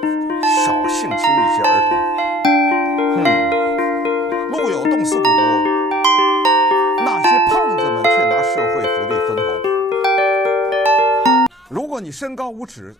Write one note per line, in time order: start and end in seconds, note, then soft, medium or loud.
0.03 2.41 D#4 medium
0.30 0.73 F4 soft
0.43 1.21 A5 medium
0.57 1.00 C5 soft
0.84 1.27 F4 soft
1.11 1.54 F5 soft
1.24 1.63 A#5 medium
1.37 1.81 F4 soft
1.64 2.07 C5 soft
1.64 2.42 A5 medium
1.91 2.34 F4 soft
2.18 2.45 F5 soft
2.45 4.82 D4 medium
2.45 3.22 G5 medium
2.72 3.15 F4 soft
2.98 3.41 A#4 soft
3.25 3.68 F4 soft
3.25 4.42 F5 medium
3.52 3.95 A#4 medium
3.79 4.21 F4 soft
4.05 4.48 A#4 soft
4.32 4.75 F4 soft
4.58 4.85 A#4 soft
4.85 7.20 D#4 medium
5.12 5.55 G4 soft
5.25 6.01 A#5 medium
5.38 5.81 C5 soft
5.65 6.08 G4 soft
5.91 6.34 G5 soft
6.05 6.43 C6 loud
6.18 6.61 G4 medium
6.45 6.87 C5 soft
6.45 7.22 A#5 medium
6.71 7.14 G4 medium
6.98 7.25 G5 medium
7.24 9.60 F4 medium
7.24 8.01 A5 medium
7.51 7.94 A4 soft
7.78 8.21 C5 medium
8.04 8.47 A4 soft
8.04 9.20 F5 medium
8.31 8.73 C5 soft
8.58 9.00 A4 soft
8.84 9.27 C5 medium
9.11 9.54 A4 medium
9.37 9.64 C5 soft
9.64 11.22 G4 medium
9.92 10.35 A#4 soft
10.04 10.82 G5 medium
10.18 10.61 D5 soft
10.45 10.88 A#4 soft
10.72 11.16 D5 soft
10.86 11.25 A5 medium
10.98 11.26 A#4 soft
11.26 11.46 C4 medium
11.26 11.46 A#5 medium